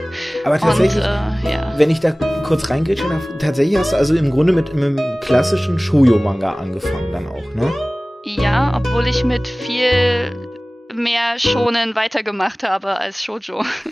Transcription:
Already playing: E2 E4 F#4 G#4 B4
0.34 E4 F#4 B4
0.65 B1 E4 F#4 G#4 B4 E5
1.43 E4 F#4 G#4 B4 E5
2.20 C#2 D#4 E4 G#4 C#5 D#5
2.97 D#4 E4 G#4 C#5
3.43 D#4 E4 C#5
3.74 G#1 E4 G#4 C#5 E5
4.52 E4 G#4 C#5
4.98 D#5
5.28 F#2 F#4 G#4 A#4 C#5 D#5
6.06 F#4 G#4 A#4 C#5
6.51 F#4 G#4 C#5
6.83 C#2 F#4 G#4 A#4 C#5
7.42 G#4
7.60 F#4 G#4 A#4 C#5 D#5
8.37 B1 D#4 F#4 B4 C#5
8.84 B4
9.14 D#4 F#4 B4 C#5
9.59 D#4 F#4 A#4 C#5
9.90 F#2 D#4 F#4 A#4 B4 C#5
10.04 B4
11.44 G#2 D#4 F#4 G#4 B4

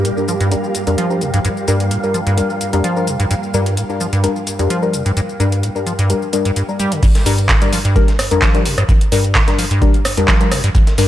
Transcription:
Already playing: G3 G4 A#4 F5
0.05 A2, closed hi-hat, shaker
0.17 G3 D4 A#4, shaker
0.28 F3, shaker
0.40 G2, closed hi-hat, shaker
0.51 F2 G3 D4 A#4, closed hi-hat, shaker
0.64 shaker
0.75 closed hi-hat, shaker
0.87 F2 G3 D4 A#4, closed hi-hat, shaker
0.98 F3, closed hi-hat, shaker
1.10 G3 D4 A#4, shaker
1.21 C3, closed hi-hat, shaker
1.34 G2, closed hi-hat, shaker
1.45 G2, closed hi-hat, shaker
1.57 shaker
1.68 G2 G3 D4 A#4, closed hi-hat, shaker
1.80 closed hi-hat, shaker
1.91 A2, closed hi-hat, shaker
2.03 G3 D4 A#4, shaker
2.14 F3, closed hi-hat, shaker
2.27 G2, closed hi-hat, shaker
2.38 F2 G3 D4 A#4, closed hi-hat, shaker
2.50 shaker
2.61 closed hi-hat, shaker
2.73 F2 G3 D4 A#4, closed hi-hat, shaker
2.84 F3, closed hi-hat, shaker
2.96 G3 D4 A#4, shaker
3.07 C3, closed hi-hat, shaker
3.20 G2, closed hi-hat, shaker
3.31 G2, closed hi-hat, shaker
3.43 shaker
3.54 G2 G3 D4 A#4, shaker
3.66 closed hi-hat, shaker
3.77 A2, closed hi-hat, shaker
3.89 G3 D4 A#4, shaker
4.00 F3, shaker
4.13 G2, closed hi-hat, shaker
4.24 F2 G3 D4 A#4, closed hi-hat, shaker
4.36 shaker
4.47 closed hi-hat, shaker
4.59 F2 G3 D4 A#4, closed hi-hat, shaker
4.70 F3, closed hi-hat, shaker
4.82 G3 D4 A#4, shaker
4.93 C3, closed hi-hat, shaker
5.06 G2, closed hi-hat, shaker
5.17 G2, closed hi-hat, shaker
5.29 shaker
5.40 G2 G3 D4 A#4, closed hi-hat, shaker
5.52 closed hi-hat, shaker
5.63 A2, closed hi-hat, shaker
5.76 G3 D4 A#4, shaker
5.86 F3, closed hi-hat, shaker
5.99 G2, closed hi-hat, shaker
6.10 F2 G3 D4 A#4, closed hi-hat, shaker
6.22 shaker
6.33 G3 D4 A#4, closed hi-hat, shaker
6.45 G2, closed hi-hat, shaker
6.56 G2, closed hi-hat, shaker
6.69 G3 D4 A#4, shaker
6.79 G3, closed hi-hat, shaker
6.92 D3, closed hi-hat, shaker
7.03 G2, kick, closed hi-hat, crash, shaker
7.15 snare, closed hi-hat, shaker
7.26 G2 G3 D4 A#4, closed hi-hat, open hi-hat, shaker
7.38 closed hi-hat, shaker
7.49 A2, kick, snare, clap, closed hi-hat, shaker
7.61 G3 D4 A#4, closed hi-hat, shaker
7.72 F3, closed hi-hat, open hi-hat, shaker
7.85 G2, closed hi-hat, shaker
7.96 F2 G3 D4 A#4, kick, closed hi-hat, shaker
8.08 snare, closed hi-hat, shaker
8.19 cross-stick, closed hi-hat, open hi-hat, shaker
8.31 F2 G3 D4 A#4, closed hi-hat, shaker
8.42 F3, kick, snare, clap, closed hi-hat, shaker
8.54 G3 D4 A#4, closed hi-hat, shaker
8.66 C3, closed hi-hat, open hi-hat, shaker
8.78 G2, cross-stick, closed hi-hat, shaker
8.89 G2, kick, closed hi-hat, shaker
9.01 closed hi-hat, shaker
9.12 G2 G3 D4 A#4, closed hi-hat, open hi-hat, shaker
9.24 closed hi-hat, shaker
9.35 A2, kick, snare, clap, open hi-hat, shaker
9.48 G3 D4 A#4, snare, closed hi-hat, shaker
9.58 F3, closed hi-hat, open hi-hat, shaker
9.71 G2, closed hi-hat, shaker
9.82 F2 G3 D4 A#4, kick, closed hi-hat, shaker
9.94 closed hi-hat, shaker
10.05 cross-stick, closed hi-hat, open hi-hat, shaker
10.17 F2 G3 D4 A#4, closed hi-hat, shaker
10.28 F3, kick, snare, clap, closed hi-hat, shaker
10.40 G3 D4 A#4, closed hi-hat, shaker
10.51 C3, cross-stick, closed hi-hat, open hi-hat, shaker
10.64 G2, closed hi-hat, shaker
10.75 G2, kick, closed hi-hat, shaker
10.87 snare, closed hi-hat, shaker
10.98 G2 G3 D4 A#4, closed hi-hat, open hi-hat, shaker

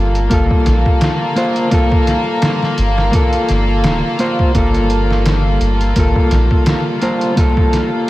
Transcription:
Already playing: G1 G3 A#3 F4 A4
0.15 closed hi-hat
0.30 G1 A#3 F4 A4, kick, closed hi-hat
0.51 kick
0.66 A#1, snare, closed hi-hat
0.86 kick
1.01 snare, closed hi-hat
1.36 A#3 F4 C5, closed hi-hat
1.56 closed hi-hat
1.71 A#3 F4 A4, kick, closed hi-hat
1.92 kick
2.07 snare, closed hi-hat
2.42 snare, closed hi-hat
2.63 snare
2.78 G1, closed hi-hat
2.98 snare
3.12 A#3 F4 A4, kick, closed hi-hat
3.33 closed hi-hat
3.49 G1, snare, closed hi-hat
3.84 D1, snare, closed hi-hat
4.19 A#3 F4 C5, closed hi-hat
4.39 kick
4.55 G1 A#3 F4 A4, kick, closed hi-hat
4.74 closed hi-hat
4.90 closed hi-hat
5.11 snare
5.26 snare, closed hi-hat
5.60 G1, closed hi-hat
5.81 closed hi-hat
5.96 G1 A#3 F4 A4, kick, closed hi-hat
6.16 kick
6.31 A#1, snare, closed hi-hat
6.51 kick
6.66 snare, closed hi-hat
7.02 A#3 F4 C5, closed hi-hat
7.21 closed hi-hat
7.36 A#3 F4 A4, kick, closed hi-hat
7.57 kick
7.73 snare, closed hi-hat

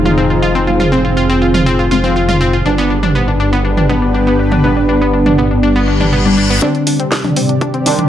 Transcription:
Already playing: F1 D#3 F3 G#3 C4 D#4 F4 G#4 C5
0.05 F4, mid tom
0.18 C4
0.30 F4
0.42 F4
0.55 C4
0.67 F3 G#3 C4 F4
0.80 F4, mid tom
0.92 C4
1.05 F4
1.17 F4
1.30 C4
1.42 F4
1.54 F4, mid tom
1.66 C4
1.79 F4
1.91 F3 G#3 C4 F4
2.04 C4
2.16 F4
2.29 F4, mid tom
2.41 C4
2.53 F4
2.65 G1 G3 B3 D4 G4 B4
2.78 B3
2.90 D4
3.03 D4, mid tom
3.08 G4
3.15 B3
3.28 D4
3.40 D4
3.53 B3
3.65 D4
3.77 D4, mid tom
3.89 G3 B3 D4
4.02 D4
4.14 D4 B4
4.27 B3
4.39 D4
4.52 D4, mid tom
4.64 G3 B3 D4
4.77 D4
4.89 B3 D4
5.01 B3
5.14 D4
5.26 D4, mid tom
5.38 B3
5.51 D4
5.63 D4, reverse cymbal
5.76 B3
5.88 G3 D4
6.00 D4, mid tom
6.13 B3
6.25 G3 B3 D4
6.37 D4
6.50 B3
6.62 C3 D3 D#3 G3 C4 D4 G4 D5, kick, closed hi-hat, riser
6.75 D4, closed hi-hat
6.82 C5
6.87 D4, open hi-hat
7.00 C4, closed hi-hat
7.12 D4, kick, snare, closed hi-hat
7.24 D4, closed hi-hat, mid tom
7.36 C4, open hi-hat
7.49 D4, closed hi-hat
7.61 D4, kick, closed hi-hat
7.74 C4, closed hi-hat
7.86 C3 D#3 C4 D4, open hi-hat
7.99 D4, closed hi-hat, mid tom

